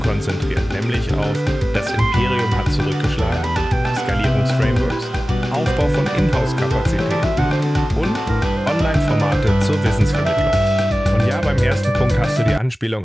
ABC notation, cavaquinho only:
X:1
M:4/4
L:1/16
Q:1/4=114
K:G
V:1 name="Cavaquinho"
z16 | [FGBd]2 [FGBd] [FGBd] z [GBd] [FGBd] [GBd] [DGBe]2 [DGBe] [DGBe] z [GBe] [DGBe]2 | [EBcg]2 [EBcg] [EBcg] z [Bcg] [EBcg] [Bcg] [FGBd]2 [FGBd] [FGBd] z [GBd] [FGBd]2 | [Aceg]2 [Aceg] [Aceg] z [ceg] [Aceg] [ceg] [FAcd]2 [FAcd] [FAcd] z [Acd] [FAcd]2 |
[DGBe]2 [DGBe] [DGBe] z [GBe] [DGBe] [GBe] [DGBe]2 [DGBe] [DGBe] z [GBe] [DGBe]2 | z16 |]